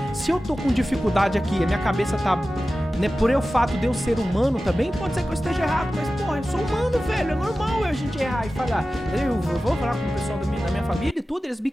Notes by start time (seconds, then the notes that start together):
Already playing: C#4 G#4
0.07 G#1 D#3, closed hi-hat
0.19 F#3 B3 C#4 G#4, closed hi-hat, shekere
0.32 G#1 D#3, muted clean electric guitar stroke, closed hi-hat, high conga
0.44 muted clean electric guitar stroke, closed hi-hat, high conga, shekere
0.57 C#3 B3 C#4 G#4, snare, low conga
0.69 D#2 F#3 A#3 C#4 D#4 F#4, kick, closed hi-hat, shekere
0.74 A#3
0.81 muted clean electric guitar stroke, snare, closed hi-hat
0.94 D#3, muted clean electric guitar stroke, muted fingered electric bass stroke, kick, snare, closed hi-hat, high conga, shekere
1.06 A#1 F#3 A#3 C#4 F4 F#4, kick, snare
1.19 F#3, muted clean electric guitar stroke, kick, closed hi-hat, shekere
1.32 D#2, muted clean electric guitar stroke, closed hi-hat, high conga
1.44 D#3 C#4, muted clean electric guitar stroke, snare, open hi-hat, high conga, low conga, shekere
1.48 F#4
1.56 D#2 F#3 A#3 C#4 F4, muted clean electric guitar stroke, kick, snare, closed hi-hat
1.68 C#2 F#3 B3 C#4 G#4, kick, closed hi-hat, shekere
1.81 B1 G#3, closed hi-hat
1.93 F#3 B3 C#4 G#4, snare, closed hi-hat, high conga, shekere
1.97 C#4
2.05 C#2 F#3 G#3 B3 D#4 F#4, snare
2.18 B3 C#4 G#4, snare, closed hi-hat, shekere
2.33 F#3, muted clean electric guitar stroke
2.43 C#2 C#4 F#4, muted clean electric guitar stroke, closed hi-hat, low conga, shekere
2.55 C#2 F3 G#3 B3 C#4 D#4 F#4 G#4, snare, closed hi-hat
2.68 D#2 D#3 A#3 C#4 D#4 F#4, kick, closed hi-hat, shekere
2.82 muted clean electric guitar stroke
2.93 D#3 A#3, muted clean electric guitar stroke, kick, snare, closed hi-hat, high conga, shekere
2.98 D#4
3.06 C#2 F#3 A#3 C#4 F4 F#4, kick, snare, closed hi-hat, high conga, low conga
3.18 F#3, muted clean electric guitar stroke, kick, closed hi-hat, shekere
3.30 C#2, muted clean electric guitar stroke, high conga
3.43 D#3, muted clean electric guitar stroke, snare, open hi-hat, high conga, low conga, shekere
3.56 D#2 F#3 A#3 C#4 F4, muted clean electric guitar stroke, kick, closed hi-hat
3.67 B2 F#3 B3 C#4 G#4, muted fingered electric bass stroke, kick, snare, closed hi-hat, high conga, shekere
3.80 C#2 F#3, closed hi-hat
3.92 C#3 F#3 B3 G#4, snare, closed hi-hat, high conga, shekere
4.05 G#1 D#3 F#3 G#3 B3 D#4, snare, closed hi-hat
4.17 F#3 B3 C#4 G#4, closed hi-hat, shekere
4.30 C#2 D#3, muted clean electric guitar stroke, closed hi-hat
4.42 muted clean electric guitar stroke, closed hi-hat, low conga, shekere
4.56 F#3 G#3 B3 C#4 G#4, snare
4.66 D#2 F#3 A#3 C#4 D#4 F#4, kick, closed hi-hat, shekere
4.81 muted clean electric guitar stroke, closed hi-hat
4.93 D#3, muted clean electric guitar stroke, muted fingered electric bass stroke, kick, snare, closed hi-hat, high conga, shekere
5.06 A#1 F#3 A#3 C#4 F4 F#4, kick, snare, low conga
5.18 F#3, muted clean electric guitar stroke, kick, closed hi-hat, shekere
5.30 D#2, muted clean electric guitar stroke, closed hi-hat, high conga
5.42 D#3 C#4 F#4, muted clean electric guitar stroke, open hi-hat, high conga, low conga, shekere
5.56 G#2 F#3 A#3 C#4 F4, muted clean electric guitar stroke, kick, snare, closed hi-hat
5.67 C#2 F#3 B3 C#4 G#4, kick, closed hi-hat, high conga, shekere
5.81 B1 G#3, closed hi-hat
5.92 F#3 B3 C#4 G#4, snare, closed hi-hat, high conga, shekere
6.06 C#2 F#3 G#3 B3 D#4 F#4, snare
6.17 F#3 B3 C#4 G#4, closed hi-hat, shekere
6.31 F#3, muted clean electric guitar stroke
6.43 C#2 C#4 F#4, muted clean electric guitar stroke, snare, closed hi-hat, high conga, low conga, shekere
6.55 C#2 F3 G#3 B3 C#4 D#4 F#4 G#4, snare, closed hi-hat
6.67 D#2 D#3 A#3 C#4 D#4 F#4 G#4, kick, closed hi-hat, shekere
6.81 muted clean electric guitar stroke
6.92 D#3 C#4 F#4, muted clean electric guitar stroke, kick, snare, closed hi-hat, high conga, shekere
7.06 C#2 F#3 A#3 C#4 F4 F#4, kick, snare, closed hi-hat
7.16 F#3, muted clean electric guitar stroke, kick, closed hi-hat, shekere
7.30 C#2, muted clean electric guitar stroke, high conga
7.42 D#3, muted fingered electric bass stroke, muted clean electric guitar stroke, snare, open hi-hat, high conga, low conga, shekere
7.56 D#2 F#3 A#3 C#4 D#4, muted clean electric guitar stroke, kick, snare, closed hi-hat
7.67 B2 F#3 B3 C#4 G#4, muted fingered electric bass stroke, kick, closed hi-hat, high conga, shekere
7.79 C#2 C#3, closed hi-hat
7.91 C#3 F#3 B3 C#4, snare, closed hi-hat, high conga, shekere
8.04 G#1 D#3 G#3 B3 D#4 F#4, snare, closed hi-hat, high conga
8.18 F#3 B3 C#4 G#4 F#5, closed hi-hat, shekere
8.22 high conga
8.31 G#1 D#3, muted clean electric guitar stroke, closed hi-hat, high conga
8.39 closed hi-hat, low conga, shekere
8.43 C#5, muted clean electric guitar stroke
8.48 low conga
8.56 C#3 G#3 B3 C#4 D#4 F#4 G#4, snare, low conga
8.65 D#2 A#3 C#4 F#4, muted clean electric guitar stroke, kick, closed hi-hat, low conga, shekere
8.70 C#4 F#4
8.81 muted clean electric guitar stroke, closed hi-hat
8.92 D#3, muted fingered electric bass stroke, muted clean electric guitar stroke, kick, snare, closed hi-hat, high conga, shekere
9.06 A#1 F#3 A#3 C#4 F4 F#4, kick, snare, low conga
9.17 F#3, muted clean electric guitar stroke, kick, closed hi-hat, shekere
9.31 D#2, muted clean electric guitar stroke, closed hi-hat, high conga
9.42 A#3 D#4, muted clean electric guitar stroke, open hi-hat, high conga, low conga, shekere
9.55 G#2 F#3 A#3 C#4 G#4, muted clean electric guitar stroke, kick, snare, closed hi-hat
9.66 C#2 F#3 B3 C#4, kick, snare, closed hi-hat, shekere
9.70 G#3 C#4 G#4
9.80 B1 G#3, closed hi-hat
9.92 F#3 B3 C#4 G#4, snare, closed hi-hat, high conga, shekere
10.05 C#2 F#3 G#3 B3 D#4, snare
10.17 F#3 B3 C#4 G#4, closed hi-hat, shekere
10.31 F#3, muted clean electric guitar stroke
10.42 C#2 C#4, muted clean electric guitar stroke, closed hi-hat, high conga, low conga, shekere
10.47 A#3
10.55 C#2 F3 F#3 G#3 B3 C#4 G#4, snare, closed hi-hat
10.59 A#3
10.67 D#2 D#3 A#3 F#4, muted clean electric guitar stroke, kick, closed hi-hat, shekere
10.81 muted clean electric guitar stroke
10.91 D#3, muted clean electric guitar stroke, kick, snare, closed hi-hat, high conga, shekere
11.04 C#2 F#3 A#3 C#4 F4 F#4, kick, snare, closed hi-hat, high conga, low conga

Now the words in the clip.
Se eu tô com dificuldade aqui, a minha cabeça tá. Né, por eu fato de eu ser humano também, pode ser que eu esteja errado, mas, porra, eu sou humano, velho. É normal a gente errar e falar. Eu vou falar com o pessoal da minha, da minha família e tudo, eles me